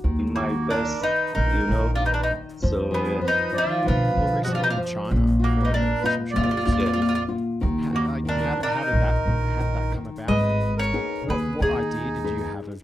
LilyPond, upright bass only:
\new Staff \with { instrumentName = "Upright bass" } { \clef bass \time 4/4 \key ees \minor \tempo 4 = 94 ees,2 bes,,8 bes,,4. | f,2 ces8 ces4. | bes,,2 f,8 f,4. | ees,2 bes,,8 bes,,4. |
\key gis \minor gis,,4. dis,8 dis,2 | }